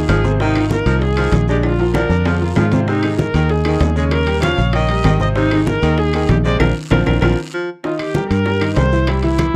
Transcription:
Already playing: D#3 D#4 F4
0.08 G#1 F3 G#4, high bongo, low bongo, high conga, high timbale, short guiro, claves
0.24 C3 C4 C5, high bongo, high conga, short guiro
0.40 C3 D#3 C4 D#4 C5, high bongo, long guiro
0.55 D#3 D#4 F4, high bongo, high conga, high timbale, claves
0.70 A#4, high bongo, high conga, short guiro
0.86 C2 D#3 F3 D#4 F4, high bongo, high timbale, short guiro
1.01 G#4, high bongo, high conga, long guiro
1.17 D#3 F3 D#4 F4, high conga, high timbale, claves
1.32 A#1, high bongo, low bongo, high conga, high timbale, short guiro
1.48 D3 G#3 D4 G4 D5, high bongo, high conga, short guiro
1.63 F4, high bongo, high conga, high timbale, long guiro, claves
1.79 F3 F4 A#4, high bongo, high conga, high timbale
1.94 D3 F3 D4 A#4 D5, high bongo, high conga, high timbale, short guiro, claves
2.09 F2 D3 D4 D5, high bongo, high conga, short guiro
2.25 F3 F4, high bongo, high conga, low timbale, long guiro
2.41 F3 F4 A#4, high conga
2.56 G#2 F3 F4, high bongo, low bongo, high conga, low timbale, short guiro, claves
2.72 C3 C4 C5, high conga, low timbale, short guiro
2.88 C3 C4 D#4 C5, high bongo, high conga, long guiro
3.03 D#3 D#4 G#4, high bongo, high conga, high timbale, claves
3.18 A#4, high bongo, high conga, short guiro
3.34 D#2 D#3 D#4 G#4, high bongo, high timbale, short guiro
3.49 G#4, high bongo, high conga, long guiro
3.65 D#3 D#4 G#4, high conga, high timbale, claves
3.80 D#2, high bongo, low bongo, high conga, high timbale, low timbale, short guiro
3.95 C#3 G#3 C#4 G#4 C#5, high bongo, high conga, short guiro
4.11 A#4, high bongo, high conga, high timbale, long guiro, claves
4.27 G3 G4 A#4, high bongo, high conga, high timbale
4.42 C#3 F3 C#4 C#5 F5, high bongo, high conga, high timbale, short guiro, claves
4.57 A#1 C#3 C#4 C#5, high bongo, high conga, short guiro
4.73 D#3 D#5, high bongo, high conga, high timbale, long guiro
4.89 G3 G4 A#4, high conga, high timbale
5.04 G#1 D#3, high bongo, low bongo, high conga, high timbale, low timbale, short guiro, claves
5.20 C3 C4 C5 D#5, high bongo, high conga, short guiro
5.35 C3 C4 D#4 C5, high bongo, high conga, long guiro
5.51 D#3 D#4 G#4, high bongo, high conga, high timbale, claves
5.67 A#4, high bongo, high conga, short guiro
5.82 D#2 D#3 D#4 G#4, high bongo, high timbale, short guiro
5.98 G#4, high bongo, high conga, long guiro
6.13 D#3 D#4 G#4, high conga, high timbale, claves
6.29 A#1 G4, high bongo, low bongo, high conga, high timbale, low timbale, short guiro
6.44 C3 G#3 C4 C5 D5, high bongo, high conga, short guiro
6.60 A#1 C4 D4 F4 A#4, low bongo, high conga, high timbale, long guiro, claves
6.91 A#1 F3 C4 D4 F4 A#4, low bongo, high conga, high timbale, long guiro, claves
7.06 A#1 C4 D4 F4 A#4, low bongo, high conga, high timbale, long guiro, claves
7.21 A#1 F3 C4 D4 F4 A#4, low bongo, high conga, high timbale, long guiro, claves
7.54 F3
7.84 D#3 D#4 F4 D#5, high bongo, high conga, long guiro
7.99 G4, high bongo, high conga, high timbale, claves
8.15 G3 G4 A#4, high bongo, high conga, short guiro
8.30 G2 A#4, high bongo, high timbale, short guiro
8.46 G3 G4 A#4, high bongo, high conga, long guiro
8.61 D#3 D#4 D#5, high conga, high timbale, claves
8.76 C2 G3 G4 A#4 C5, high bongo, low bongo, high conga, high timbale, low timbale, short guiro
8.92 E3 E4 E5, high bongo, high conga, short guiro
9.07 G3 E4 G4 C5, high bongo, high conga, high timbale, long guiro, claves
9.23 E3 E4 E5, high bongo, high conga, high timbale
9.39 high bongo, high conga, high timbale, short guiro, claves

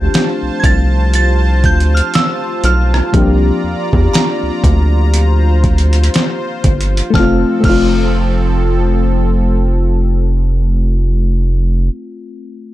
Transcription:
Already playing: F3 A3 C4 D4 F4 G4 C5 A5 G6
0.14 snare, closed hi-hat
0.43 C2
0.60 F5 G#6
0.64 C2 A6, kick, closed hi-hat
1.14 A6, closed hi-hat
1.64 D2 G6, kick, closed hi-hat
1.80 closed hi-hat
1.95 F6, closed hi-hat
2.14 E6, snare, closed hi-hat
2.64 B1 F6, closed hi-hat
2.94 cross-stick
3.12 C2 F3 A#3 C4 D4 D5 A#5, kick, closed hi-hat
3.17 G4
3.64 E2
3.93 E2, kick
4.13 A#5, snare, closed hi-hat
4.43 D2
4.64 D2, kick, closed hi-hat
5.14 C5, closed hi-hat
5.64 kick, closed hi-hat
5.78 closed hi-hat
5.93 closed hi-hat
6.04 closed hi-hat
6.14 snare, closed hi-hat
6.64 G1, kick, closed hi-hat, open hi-hat
6.81 closed hi-hat
6.97 closed hi-hat
7.10 F1 F3 A3 C4 A4 A5, kick
7.15 C4 F6, snare
7.19 F4
7.60 F1 A3, kick, crash
7.65 C4 F6
7.69 F4

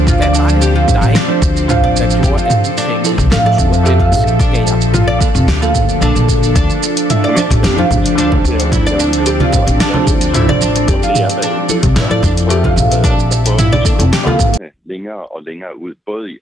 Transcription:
Already playing: D2 F3 C4 D4 A4 C5
0.07 F4, kick, mid tom, shaker
0.22 D5, shaker
0.35 D4, shaker
0.49 shaker
0.61 G4, shaker
0.75 F4
0.87 F3 D4 C5, kick, mid tom, shaker
1.01 A1, shaker
1.15 D4, snare, shaker
1.28 F3 D4 C5
1.42 D2, kick, shaker
1.57 shaker
1.68 F3 D4 F4 C5, mid tom, shaker
1.83 A1 D5
1.97 D4, shaker
2.11 shaker
2.23 F2 G4, kick, shaker
2.38 F4, shaker
2.50 mid tom, shaker
2.65 shaker
2.78 D4, shaker
2.82 E5
3.04 F3 E4 A4, shaker
3.18 C2, kick, shaker
3.30 A2 F4, snare, mid tom, shaker
3.44 F3 A4 D5 E5
3.58 F2 D4, kick, shaker
3.73 shaker
3.84 F3 G4 A4 E5, shaker
4.00 F4, kick
4.12 A#1, mid tom, shaker
4.27 shaker
4.39 D4, kick, shaker
4.50 D4
4.54 shaker
4.67 shaker
4.73 D5
4.78 A#3, shaker
4.94 F4, mid tom, shaker
5.08 D5
5.20 D3 A#3 D4 A4, kick, shaker
5.34 F1, shaker
5.47 D2 G4, snare, shaker
5.61 D3 A#3 F4 A4, shaker
5.75 kick, mid tom, shaker
5.89 shaker
6.01 A#1 D3 A#3 D4 A4, shaker
6.15 A#1, shaker
6.29 kick, shaker
6.43 shaker
6.55 D2 D4, kick, closed hi-hat, shaker
6.70 shaker
6.75 C4
6.83 shaker
6.97 closed hi-hat, shaker
7.10 E4, closed hi-hat, mid tom, shaker
7.24 D5
7.36 F3 D4 C5, muted conga, shaker
7.50 A1, kick, closed hi-hat, muted conga, shaker
7.63 F2 G4, snare, closed hi-hat, shaker
7.77 F3 D4 F4 C5, muted conga, high conga
7.90 D2, kick, mid tom, low conga, shaker
8.06 closed hi-hat, shaker
8.15 F3 D4 C5, closed hi-hat, shaker
8.32 kick, muted conga, low conga
8.44 D2, shaker
8.60 closed hi-hat, shaker
8.72 E4, kick, closed hi-hat, mid tom, shaker
8.87 D5, shaker
8.99 D4, shaker
9.13 closed hi-hat, shaker
9.26 G4, closed hi-hat, shaker
9.40 F4, high conga, low conga
9.53 F3 D4 C5, kick, mid tom, muted conga, shaker
9.67 A1, closed hi-hat, muted conga, shaker
9.80 D4, snare, closed hi-hat, shaker
9.93 F3 D4 C5, low conga
10.07 D2, kick, muted conga, shaker
10.21 closed hi-hat, high conga, shaker
10.33 F3 D4 E4 C5, closed hi-hat, mid tom, shaker
10.48 A1 D5, muted conga, low conga
10.61 D4, high conga, shaker
10.76 closed hi-hat, muted conga, shaker
10.88 F2 G4, kick, closed hi-hat, shaker
11.03 F4, shaker
11.15 mid tom, shaker
11.29 closed hi-hat, shaker
11.42 D4, closed hi-hat, shaker
11.68 F3 E4 A4, muted conga, shaker
11.83 C2 E5, kick, closed hi-hat, muted conga, shaker
11.96 A2 E4, snare, closed hi-hat, mid tom, shaker
12.09 F3 E4 A4 D5, muted conga, high conga
12.23 F2 D4, kick, low conga, shaker
12.37 closed hi-hat, shaker
12.48 F3 G4 A4 E5, closed hi-hat, shaker
12.64 F4, kick, muted conga, low conga
12.76 A#1, mid tom, shaker
12.92 closed hi-hat, shaker
13.04 D4, kick, closed hi-hat, shaker
13.19 shaker
13.32 shaker
13.44 A#3, closed hi-hat, shaker
13.57 D4 E4, closed hi-hat, mid tom, shaker
13.72 D5, high conga, low conga
13.84 D3 A#3 D4 A4, kick, muted conga, shaker
13.99 F1 D5, closed hi-hat, muted conga, shaker
14.13 G4, snare, closed hi-hat, shaker
14.25 D3 A#3 F4 A4, low conga
14.39 kick, mid tom, muted conga, shaker
14.54 closed hi-hat, high conga, shaker

